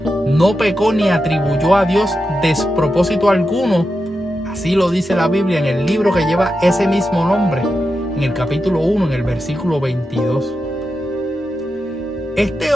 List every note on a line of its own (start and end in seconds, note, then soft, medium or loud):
0.05 2.54 A#3 medium
0.05 2.55 D#4 medium
0.05 2.55 G4 medium
0.05 2.55 D5 medium
1.01 1.16 D#5 medium
1.16 1.31 F5 medium
1.32 1.62 G5 medium
1.64 1.93 A5 medium
1.96 2.10 A#5 medium
2.12 2.56 G5 medium
2.57 5.07 A3 medium
2.57 5.07 F4 medium
2.57 5.07 G4 medium
2.57 5.08 D#5 medium
5.10 6.65 A#3 medium
5.10 6.66 F4 medium
5.10 6.66 A4 medium
5.10 6.67 D5 medium
6.06 6.21 A#5 medium
6.22 6.37 A5 medium
6.37 6.67 F5 medium
6.68 7.62 A#3 medium
6.68 7.64 F4 soft
6.68 7.64 A4 soft
6.68 7.00 D5 medium
6.68 6.84 G5 medium
6.85 7.00 F5 medium
7.01 7.30 D5 medium
7.33 7.62 F5 medium
7.63 10.12 A#3 medium
7.63 10.13 D#4 medium
7.63 10.13 G4 medium
7.63 10.13 D5 medium
10.16 12.65 A#3 medium
10.16 12.65 D#4 medium
10.16 12.66 G4 medium
10.16 12.66 C5 medium